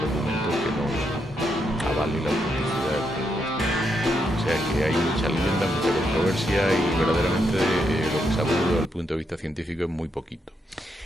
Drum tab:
CC |----------------|----------------|x---------------|----------------|
HH |o---o---o---o---|o---o---o-------|--o-o-o-o-o-o-o-|o-o-o-o-o-o-o-o-|
SD |----o--o----o---|----o--o--------|----o-------o---|----o-------o---|
BD |o-------o-------|o-----o---------|o-----o---o---o-|o-----o---o---o-|

CC |----------------|
HH |o-o-o-o-o-o-o-o-|
SD |----o-------o---|
BD |o-----o---o---o-|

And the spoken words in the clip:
documento que nos avale la autenticidad de todo esto. O sea que hay mucha leyenda, mucha controversia y verdaderamente eh, lo que sabemos desde el punto de vista científico es muy poquito.